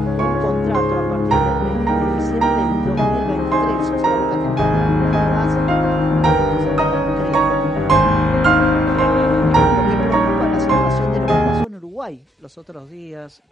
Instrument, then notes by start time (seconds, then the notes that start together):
grand piano
Already playing: C#2 G#2 G#3 G#4 F5 G#5
0.06 C#4
0.19 F4 C#5 G#5 C#6
0.35 C#4
0.48 G#3
0.62 G#2
0.75 G#3 C5 C6
0.91 F4
1.05 G#3
1.18 G#2
1.31 C#2 A#4 G5 A#5
1.47 C#3
1.60 G3
1.75 A#3
1.87 D#4 A#4 G5 A#5
2.02 G4
2.18 D#4
2.30 A#3
2.41 D#4 A#4 G5 A#5
2.56 A#3
2.71 G3
2.84 C#3
2.97 C2 G#4 D#5 G#5
3.13 C3
3.25 D#3
3.39 C4
3.52 D#4 C5 G#5 C6
3.66 C4
3.79 D#4
3.92 C4
4.04 D#4 A#4 A#5
4.18 C4
4.32 D#3
4.45 C3
4.57 G#1 G#4 D#5 G#5
4.72 D#2
4.86 D#3
5.00 C4
5.13 D#4 G#4 D#5 G#5
5.28 C4
5.43 D#4
5.56 C4
5.68 D#4 F4 F5
5.84 C4
5.97 D#3
6.11 D#2
6.24 G1 A#4 G5 A#5
6.39 G2
6.52 D#3
6.66 C#4
6.78 D#4 D#5 A#5 D#6
6.93 C#4
7.07 D#4
7.20 C#4
7.34 D#4 C#5 A#5 C#6
7.50 C#4
7.63 D#3
7.76 G2
7.90 G#1 C5 G#5 C6
8.05 D#2
8.18 D#3
8.32 C4
8.44 D#4 F5 C6 F6
8.60 C4
8.74 D#4
8.87 C4
8.98 D#4 C5 G#5 C6
9.14 C4
9.28 D#3
9.42 D#2
9.54 A#1 A#4 G5 A#5
9.71 A#2
9.85 G3
9.99 C#4
10.12 D#4 C#5 A#5 C#6
10.27 G4
10.41 D#4
10.57 C#4
10.69 C2 C5 G#5 C6
10.86 C3
11.00 G#3
11.15 C4
11.28 D#2 G#4 D#5 G#5
11.45 A#2
11.60 A#3